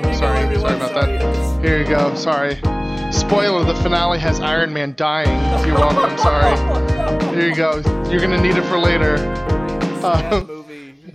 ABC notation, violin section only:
X:1
M:4/4
L:1/16
Q:"Swing 16ths" 1/4=92
K:Cm
V:1 name="Violin section"
g4 e2 f2 z2 e z4 z | a4 e2 f2 z2 e z4 z | g4 e2 f2 z2 e z4 z | z16 |]